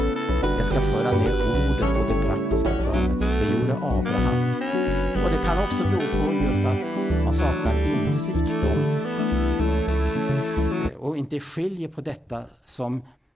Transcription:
Already playing: analog synth pad C#3 A3 B3 E4, fm electric piano C#4 E4 A4 B4, alto saxophone A4
0.01 muted clean electric guitar stroke
0.15 alto saxophone A4, muted clean electric guitar stroke
0.29 analog synth bass B1, fm electric piano C#4 E4 A4 B4, muted clean electric guitar stroke
0.42 analog synth bass G1, analog synth pad D3 G3 F#5, fm electric piano D4 F#4 G4 B4, clean electric guitar D4 F#4 B4, alto saxophone B4
0.56 analog synth bass F#1, clean electric guitar D4 F#4 B4
0.70 analog synth bass G1, clean electric guitar D4 F#4 B4, alto saxophone G4
0.98 muted clean electric guitar stroke
1.12 analog synth bass G2, fm electric piano D4 F#4 G4 B4, clean electric guitar D4 F#4 B4
1.26 analog synth bass G1, alto saxophone B4, muted clean electric guitar stroke
1.40 clean electric guitar D4 F#4 B4
1.54 analog synth bass B1, clean electric guitar D4 F#4 B4
1.68 muted clean electric guitar stroke
1.81 analog synth bass A1, analog synth pad C#3 A3 E4, fm electric piano C#4 E4 G4 A4, horn section C#4 G4 A4 C#5, alto saxophone C#5, muted clean electric guitar stroke
1.96 clean electric guitar E4 G4 C#5
2.09 analog synth bass G1, fm electric piano C#4 E4 G4 A4, clean electric guitar E4 G4 C#5
2.23 muted clean electric guitar stroke
2.37 muted clean electric guitar stroke
2.51 analog synth bass A1, fm electric piano C#4 E4 G4 A4, muted clean electric guitar stroke
2.65 analog synth bass A1, horn section C#4 D4 F#4 C#5, clean electric guitar E4 G4 C#5
2.79 analog synth bass A#1, clean electric guitar E4 G4 C#5
2.93 analog synth bass B1, fm electric piano F#3 B3 D4 F#4, alto saxophone F#3, analog synth pad F#4 B4 F#5 B5
3.20 analog synth bass B1, alto saxophone A3
3.48 analog synth bass B2, fm electric piano F#3 B3 D4 F#4
3.62 analog synth bass B2
3.90 analog synth bass B1, fm electric piano F#3 B3 D4 F#4
4.05 alto saxophone B3
4.18 analog synth bass B1, fm electric piano F#3 B3 D4 F#4
4.32 analog synth bass B2
4.61 alto saxophone C#4
4.73 fm electric piano F#3 B3 D4 F#4
4.87 analog synth bass F#1
5.15 analog synth bass G1, fm electric piano G3 B3 D4 G4, alto saxophone B3, analog synth pad G4
5.43 analog synth bass G1, alto saxophone B3
5.70 analog synth bass G2, fm electric piano G3 B3 D4 G4
5.85 analog synth bass G2
5.99 alto saxophone A3
6.12 analog synth bass G1, fm electric piano G3 B3 D4 G4
6.27 alto saxophone G3
6.40 analog synth bass G1, fm electric piano G3 B3 D4 G4
6.54 analog synth bass G2
6.83 alto saxophone E3
6.96 fm electric piano G3 B3 D4 G4
7.10 analog synth bass D2, fm electric piano E3 A3 D4 E4, analog synth pad E4 A4 D5 A5
7.38 alto saxophone F#3
7.65 analog synth bass D2, alto saxophone G3
7.93 analog synth bass D3, fm electric piano E3 A3 D4 E4
8.07 analog synth bass D3
8.34 analog synth bass D2, fm electric piano E3 A3 D4 E4
8.49 alto saxophone A3
8.62 analog synth bass D2, fm electric piano E3 A3 D4 G4
8.76 analog synth bass D3
9.05 alto saxophone B3
9.18 fm electric piano E3 A3 D4 E4
9.32 analog synth bass C2
9.59 analog synth bass C#2, fm electric piano E3 A3 C#4 E4, alto saxophone A3, analog synth pad C#5
9.87 analog synth bass C#2, alto saxophone A3
10.15 analog synth bass C#3, fm electric piano E3 A3 C#4 E4
10.29 analog synth bass C#3
10.56 analog synth bass C#2, fm electric piano E3 A3 C#4 E4
10.71 alto saxophone F#3
10.85 analog synth bass C#2, fm electric piano E3 A3 C#4 E4

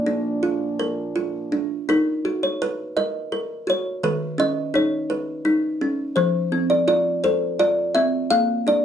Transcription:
Already playing: french horn section A#2 F3 D4, kalimba A#3 D5
0.06 kalimba D4
0.43 kalimba F4
0.79 kalimba A#4
1.16 kalimba F4
1.52 kalimba D4
1.89 kalimba D#4 A#4
2.25 kalimba F#4
2.43 kalimba C#5
2.62 kalimba B4
2.97 kalimba A#4 D#5
3.32 kalimba A#4
3.67 kalimba F#4 C#5
4.03 kalimba D#3 B4
4.38 kalimba C#4 D#5
4.74 kalimba D#4 C#5
5.10 kalimba B4
5.45 kalimba D#4
5.81 kalimba C#4
6.16 kalimba F3 C5
6.52 kalimba C4
6.70 kalimba D5
6.88 kalimba F4 D5
7.24 kalimba A4 C5
7.59 kalimba F4 D5
7.95 kalimba C4 E5
8.30 kalimba A#3 F5
8.67 kalimba D4 D5

